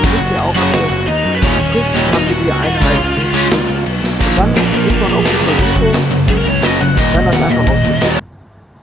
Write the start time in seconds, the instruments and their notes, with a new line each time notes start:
0.03 picked electric bass F#1, distorted electric guitar F#2 C#3 F#3, lead electric guitar F#4 F#5, kick, crash
0.20 picked electric bass F#1
0.38 picked electric bass F#1, crash
0.55 distorted electric guitar F#2 C#3 F#3, lead electric guitar F#4 F#5
0.72 picked electric bass F#1, lead electric guitar F#4 F#5, snare, crash
0.90 picked electric bass F#1
1.07 picked electric bass D#2, lead electric guitar D#4 D#5, crash
1.25 picked electric bass F#2
1.34 lead electric guitar B4
1.42 picked electric bass D#1, distorted electric guitar D#2 A#2 D#3, lead electric guitar C#4 C#5, kick, crash
1.59 picked electric bass D#1
1.76 picked electric bass D#1, crash
1.95 distorted electric guitar D#2 A#2 D#3, lead electric guitar C#4 C#5
2.12 picked electric bass D#1, lead electric guitar D#4 D#5, snare, crash
2.28 picked electric bass D#1, lead electric guitar F#4 F#5
2.47 picked electric bass C#2, crash
2.64 picked electric bass D#1, lead electric guitar F4 F5
2.81 picked electric bass C#2, distorted electric guitar C#3 G#3 C#4, kick, crash
2.99 picked electric bass C#2
3.17 picked electric bass C#2, crash
3.33 distorted electric guitar C#3 G#3 C#4
3.51 picked electric bass C#2, snare, crash
3.69 picked electric bass C#2
3.86 picked electric bass B1, crash
4.03 picked electric bass B1, snare
4.20 picked electric bass A#1, distorted electric guitar A#2 F3 A#3, kick, crash
4.37 picked electric bass G#2, distorted electric guitar A#2 F3, kick
4.56 picked electric bass A#1, distorted electric guitar A#2 F3, lead electric guitar D4 A#4, snare, crash
4.74 picked electric bass A#2, distorted electric guitar A#2 F3, lead electric guitar D4 A#4
4.90 picked electric bass A#1, distorted electric guitar A#2 F3, lead electric guitar D4 A#4, kick, crash
5.07 picked electric bass A#1, distorted electric guitar A#2 F3, lead electric guitar F4 G#4
5.23 picked electric bass F1, distorted electric guitar A#2 F3 A#3, lead electric guitar F4, snare, crash
5.28 lead electric guitar G#4
5.41 picked electric bass F#1, distorted electric guitar F#2 C#3 F#3
5.45 lead electric guitar D#4 G#4
5.59 picked electric bass F#1, distorted electric guitar F#2 C#3 F#3, lead electric guitar F#4, kick, crash
5.76 picked electric bass F#1, distorted electric guitar F#2 C#3, kick
5.92 picked electric bass F#1, distorted electric guitar F#2 C#3, snare, crash
6.11 distorted electric guitar F#2 C#3
6.28 picked electric bass C#2, distorted electric guitar F#2 C#3, lead electric guitar A#4, kick, crash
6.45 picked electric bass C#2, distorted electric guitar F#2 C#3, lead electric guitar C#5
6.62 picked electric bass F#1, distorted electric guitar F#2 C#3 F#3, lead electric guitar D#5, snare, crash
6.79 picked electric bass F#1, distorted electric guitar F#2 C#3, lead electric guitar F#5
6.97 picked electric bass D#1, distorted electric guitar D#2 A#2 D#3, lead electric guitar D#5, kick, crash
7.15 picked electric bass C#2, distorted electric guitar D#2 A#2, kick
7.32 picked electric bass D#1, distorted electric guitar D#2 A#2, lead electric guitar F#5, snare, crash
7.49 picked electric bass D#2, distorted electric guitar D#2 A#2, lead electric guitar D#5
7.67 picked electric bass D#1, distorted electric guitar D#2 A#2, kick, crash
7.84 picked electric bass D#1, distorted electric guitar D#2 A#2
8.01 picked electric bass D#1, distorted electric guitar D#2 A#2 D#3, snare, crash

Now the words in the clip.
Ihr müsst ja auch, habt ihr äh, Fristen, habt ihr, die ihr einhalten muss, müsst. Und dann ist man oft in Versuchung, dann das einfach rauszuschicken.